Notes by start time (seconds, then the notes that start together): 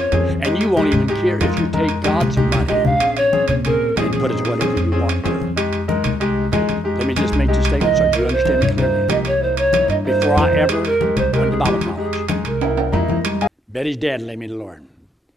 0.00 C#5
0.12 F2 C4 C#4 G#4, high conga, high timbale, low timbale
0.29 high conga
0.45 G#3 D#4 G4, high timbale
0.61 high conga, high timbale
0.76 G#3 D#4 G4, high conga, low timbale
0.92 G#2, high conga, low conga, high timbale
1.08 G#3 D#4 G4, high conga, high timbale
1.25 high conga
1.40 F2 G#3 D#4 F4, high conga, high timbale, low timbale
1.57 high conga, high timbale
1.73 G#3 D#4 A#4, high conga
1.89 high timbale
2.04 G#3 D#4 G4, high conga, high timbale, low timbale
2.20 C2, low conga, high timbale
2.37 G#3 D#4 G4, low conga
2.52 low conga, high timbale
2.69 A#1 G#3 D#4 G4 D#5, high timbale, low timbale
2.85 F5, low conga
3.00 C4 C#4 G#4, high conga, high timbale
3.17 C#5, high conga, high timbale
3.32 C4 C#4 G#4, high conga, low timbale
3.48 A#2 C#5, high conga, low conga, high timbale
3.65 C4 C#4 G#4 A#4, high conga, low conga, high timbale
3.82 high conga
3.96 A#2 C4 C#4 G#4, high conga, high timbale, low timbale
4.13 G#4, high conga, high timbale
4.28 C4 C#4 D#4, high conga
4.45 high conga, high timbale
4.60 C4 C#4 G#4, high conga, high timbale, low timbale
4.77 F2, high conga, high timbale
4.92 C4 C#4 G#4, high conga
5.09 high conga, high timbale
5.24 F2 C4 C#4 G#4, high conga, high timbale, low timbale
5.41 high conga
5.56 G#3 D#4 G4, high conga, high timbale
5.73 high conga, high timbale
5.88 G#3 D#4 A#4, high conga, low timbale
6.04 C2, high conga, low conga, high timbale
6.20 G#3 D#4 G4, high conga, high timbale
6.38 high conga
6.52 F2 G#3 D#4 G#4, high conga, high timbale, low timbale
6.69 high conga, high timbale
6.84 G#3 D#4 G4, high conga
7.01 high conga, high timbale
7.16 G#3 D#4 G#4, high conga, high timbale, low timbale
7.32 C2, high conga, high timbale
7.48 G#3 D#4 G4, high conga
7.65 high conga, high timbale
7.80 C2 G#3 D#4 A#4 D#5, high conga, high timbale, low timbale
7.97 high conga
8.13 A#3 D#4 E4, high conga, high timbale
8.17 A#4
8.29 C5, high conga, high timbale
8.45 A#3 D#4 E4, high conga, low timbale
8.61 G2 C#5, high conga, low conga, high timbale
8.77 A#3 D#4 E4 C5, high conga, low conga, high timbale
8.94 high conga
9.08 C2 A#3 D#4 G4 D#5, high conga, high timbale, low timbale
9.25 C#5, high timbale
9.40 A#3 D#4 E4 C5, high conga
9.57 C#5, high conga, high timbale
9.73 A#3 D#4 E4, high conga, high timbale, low timbale
9.88 G2 D#5, high conga, high timbale
10.05 A#3 D#4 E4 C5, high conga
10.21 high conga, high timbale
10.36 F2 A#3 D#4 E4 C5, high conga, high timbale, low timbale
10.53 high conga
10.68 G#3 D#4 G4 G#4, high conga, high timbale
10.85 A#4, high conga, high timbale
11.01 G#3 D#4 G4, high conga, low timbale
11.17 C2 C5, high conga, low conga, high timbale
11.33 G#3 D#4 G4 A#4, high conga, low conga, high timbale
11.50 G#4, high conga
11.65 F2 G#3 D#4 G4, high conga, high timbale, low timbale
11.81 F4, high conga, high timbale
11.97 G#3 D#4 G4 G#4, high conga
12.13 high conga, high timbale
12.28 G#3 D#4 G#4, high conga, high timbale, low timbale
12.45 C2 A#4, high conga, high timbale
12.61 A#3 D#4 E4, high conga, high timbale
12.77 high conga, high timbale
12.92 F2 A#3 D#4 E4 A#5, high conga, low timbale
13.08 high conga, low timbale
13.24 G3 G#3 D#4, high conga, high timbale
13.41 G#4 D#5 F5 G#5, high conga, high timbale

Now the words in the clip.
And you won't even care if you take God's money and put it to whatever you want to. Let me just make this statement so you understand me clearly. Before I ever went to Bible college, Betty's dad led me to the Lord.